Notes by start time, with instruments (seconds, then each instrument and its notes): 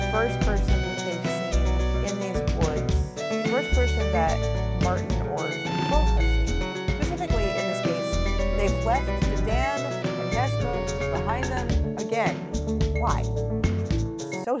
Already playing: upright bass B1, kora B2 B3, violin G5
0.01 kora G3, shaker
0.14 kora G3, shaker
0.28 kora B2
0.41 upright bass G1, kora B3, kick, snare, shaker
0.56 shaker
0.68 upright bass B1, kora B2, violin F#5, kick, shaker
0.83 kora F#3
0.97 kora F#3, shaker
1.11 kora B2, shaker
1.25 kora B3, violin E5, snare, shaker
1.52 upright bass B1, kora B2, violin D5, shaker
1.65 kora F#3, shaker
1.79 kora F#3, shaker
1.94 kora B2
2.07 kora B2, shaker
2.21 kora B3, shaker
2.34 upright bass B1, kora D3, shaker
2.48 kick
2.61 kora B3, kick, snare, shaker
2.76 kora B2, shaker
2.89 upright bass D2, kora F#3, kick, shaker
3.16 kora D3, violin E5, shaker
3.30 kora A3, shaker
3.44 kora A3, violin F#5, snare, claves, shaker
3.58 kora D3
3.72 upright bass D2, kora F#3, shaker
3.87 shaker
3.99 kora D3, violin D5, shaker
4.13 kora A3, claves
4.27 upright bass A1, kora A3, violin D5, shaker
4.42 kora D3, shaker
4.55 kora F#3, shaker
4.81 upright bass F#2, kora D3, kick, snare, claves, shaker
4.96 kora A3, shaker
5.10 upright bass A1, kora F#3, kick, shaker
5.24 kora C#3
5.37 kora E3, violin F#5, shaker
5.51 claves, shaker
5.65 kora C#3, violin A5, snare, shaker
5.69 snare
5.72 snare
5.75 kora F#3, snare
5.78 snare
5.82 snare
5.86 snare
5.89 upright bass A1, kora F#3, snare, shaker
6.06 kora C#3, shaker
6.19 kora E3, violin F#5, claves, shaker
6.47 upright bass E1, kora C#3, violin F#5, shaker
6.61 kora F#3, shaker
6.75 kora F#3, shaker
6.88 kora C#3, kick, claves
7.02 kora E3, kick, snare, shaker
7.17 shaker
7.29 upright bass E1, kora B2, violin E5, kick, shaker
7.43 kora G3
7.57 kora G3, claves, shaker
7.71 kora B2
7.84 kora E3, violin D5, snare, shaker
8.12 upright bass E1, kora B2, shaker
8.25 kora G3, claves, shaker
8.38 kora G3, violin C#5, shaker
8.53 kora B2
8.67 upright bass B1, kora E3, shaker
8.81 shaker
8.94 kora B2, violin B4, claves, shaker
9.07 kora G3
9.21 upright bass G1, kora G3, kick, snare, shaker
9.35 kora B2, shaker
9.48 upright bass B1, kora D3, violin E5, shaker
9.63 claves
9.76 kora B2, shaker
9.90 kora F#3, shaker
10.04 kora F#3, violin D5, snare, shaker
10.18 kora B2
10.31 upright bass A1, kora D3, claves, shaker
10.46 shaker
10.59 upright bass E1, kora C#3, violin C#5, shaker
10.73 kora F#3
10.87 kora C#3, shaker
11.00 kora C#3, claves, shaker
11.14 kora F#3, cross-stick, shaker
11.29 cross-stick
11.42 kora F#3, cross-stick, shaker
11.56 kora F#3, cross-stick, shaker
11.70 upright bass D2, kora D3, kick, shaker
11.84 kora A3
11.98 kora A3, shaker
12.11 kora D3, shaker
12.24 kora F#3, snare, claves, shaker
12.52 upright bass D2, kora D3, shaker
12.67 kora A3, shaker
12.80 kora A3, kick, shaker
12.94 kora D3, claves
13.07 upright bass A1, kora F#3, kick, shaker
13.23 shaker
13.36 kora D3, shaker
13.50 kora A3
13.63 upright bass F#2, kora A3, snare, claves, shaker
13.77 kora D3, shaker
13.85 shaker
13.91 upright bass A1, kora E3, kick, shaker
13.98 shaker
14.19 kora C#3, shaker
14.32 kora F#3, claves, shaker